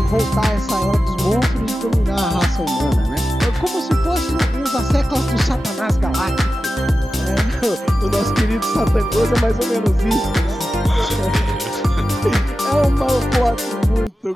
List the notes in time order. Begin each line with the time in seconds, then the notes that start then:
Already playing: C2 G3 C4 E4 C5 C6, sub drop
0.07 G3, closed hi-hat, shaker
0.19 C4, open hi-hat, shaker
0.32 C2 G3, closed hi-hat, shaker
0.44 G3, kick, clap, closed hi-hat, shaker
0.57 C4, closed hi-hat, shaker
0.69 G3 C6, open hi-hat, shaker
0.82 C2 G3, closed hi-hat, shaker
0.94 E4, kick, closed hi-hat, shaker
1.07 G3, closed hi-hat, shaker
1.18 C2 G3, open hi-hat, shaker
1.31 C4, closed hi-hat, shaker
1.43 G3, kick, clap, closed hi-hat, shaker
1.56 C2 G3, closed hi-hat, shaker
1.68 C4, open hi-hat, shaker
1.81 G3, closed hi-hat, shaker
1.93 C2 G3, kick, closed hi-hat, shaker
2.06 E4, closed hi-hat, shaker
2.18 G3 G5, open hi-hat, shaker
2.31 C2 G3, closed hi-hat, shaker
2.42 C4, kick, clap, closed hi-hat, shaker
2.55 G3, closed hi-hat, shaker
2.67 G3 A5, open hi-hat, shaker
2.80 C2 D4, closed hi-hat, shaker
2.92 kick, closed hi-hat, shaker
3.05 closed hi-hat, shaker
3.17 C2, open hi-hat, shaker
3.30 closed hi-hat, shaker
3.42 kick, clap, closed hi-hat, shaker
3.54 C2, clap, closed hi-hat, shaker
3.66 open hi-hat, shaker
3.79 closed hi-hat, shaker
3.91 C2 G4 E6, kick, closed hi-hat, shaker
4.04 C4, closed hi-hat, shaker
4.16 E4, open hi-hat, shaker
4.29 C2 C4, closed hi-hat, shaker
4.41 kick, clap, closed hi-hat, shaker
4.54 E4, closed hi-hat, shaker
4.65 C4 E6, open hi-hat, shaker
4.78 C2 C4, closed hi-hat, shaker
4.90 G4, kick, closed hi-hat, shaker
5.03 C4, closed hi-hat, shaker
5.15 C2 C4, open hi-hat, shaker
5.28 E4, closed hi-hat, shaker
5.40 C4, kick, clap, closed hi-hat, shaker
5.53 C2 C4, closed hi-hat, shaker
5.65 E4, open hi-hat, shaker
5.78 C4, closed hi-hat, shaker
5.89 C2 C4, kick, closed hi-hat, shaker
6.02 C4, closed hi-hat, shaker
6.14 C4 E6, open hi-hat, shaker
6.27 C2 C4, closed hi-hat, shaker
6.39 C4, kick, clap, closed hi-hat, shaker
6.52 C4, closed hi-hat, shaker
6.64 C4 G6, open hi-hat, shaker
6.77 C2 C4, closed hi-hat, shaker
6.89 kick, closed hi-hat, shaker
7.02 closed hi-hat, shaker
7.13 C2, open hi-hat, shaker
7.26 closed hi-hat, shaker
7.38 kick, clap, closed hi-hat, shaker
7.51 C2, clap, closed hi-hat, shaker
7.63 open hi-hat, shaker
7.76 closed hi-hat, shaker
7.88 G1 D4 F4 G4 A#4 D6, kick, closed hi-hat, shaker
8.01 G3, closed hi-hat, shaker
8.13 E4, open hi-hat, shaker
8.26 G1 G3, closed hi-hat, shaker
8.37 G3, kick, clap, closed hi-hat, shaker
8.50 E4, closed hi-hat, shaker
8.62 G3 D6, open hi-hat, shaker
8.75 G1 G3, closed hi-hat, shaker
8.87 G4, kick, closed hi-hat, shaker
9.00 G3, closed hi-hat, shaker
9.12 G1 G3, open hi-hat, shaker
9.25 E4, closed hi-hat, shaker
9.37 G3, kick, clap, closed hi-hat, shaker
9.50 G1 G3, closed hi-hat, shaker
9.61 E4, open hi-hat, shaker
9.74 G3, closed hi-hat, shaker
9.86 G1 G3, kick, closed hi-hat, shaker
9.99 G4, closed hi-hat, shaker
10.11 G3 A5, open hi-hat, shaker
10.24 G1 G3, closed hi-hat, shaker
10.36 E4, kick, clap, closed hi-hat, shaker
10.49 G3, closed hi-hat, shaker
10.60 G3 A#5, open hi-hat, shaker
10.73 G1 F4, closed hi-hat, shaker
10.85 kick, closed hi-hat, shaker
10.98 closed hi-hat, shaker
11.10 G1, open hi-hat, shaker
11.23 closed hi-hat, shaker
11.35 kick, clap, closed hi-hat, shaker
11.48 G1, clap, closed hi-hat, shaker
11.60 open hi-hat, shaker
11.73 closed hi-hat, shaker
11.84 G1 F4 D6, kick, closed hi-hat, shaker
11.98 G3, closed hi-hat, shaker
12.09 D4, open hi-hat, shaker
12.22 G1 G3, closed hi-hat, shaker
12.34 G3, kick, clap, closed hi-hat, shaker
12.47 D4, closed hi-hat, shaker
12.59 G3 D6, open hi-hat, shaker
12.72 G1 G3, closed hi-hat, shaker
12.84 F4, kick, closed hi-hat, shaker
12.97 G3, closed hi-hat, shaker
13.08 G1 G3, open hi-hat, shaker
13.21 D4, closed hi-hat, shaker
13.33 G3, kick, clap, closed hi-hat, shaker
13.46 G1 G3, closed hi-hat, shaker
13.58 D4, open hi-hat, shaker
13.71 G3, closed hi-hat, shaker
13.83 G1, kick, closed hi-hat, shaker
13.96 F4, closed hi-hat, shaker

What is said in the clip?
e voltar a essa era dos monstros e dominar a raça humana, né? Como se fosse uns asseclas do Satanás Galáctico. Né? O nosso querido Satangoso é mais ou menos isso, né? Certeza, viu? É uma plot muito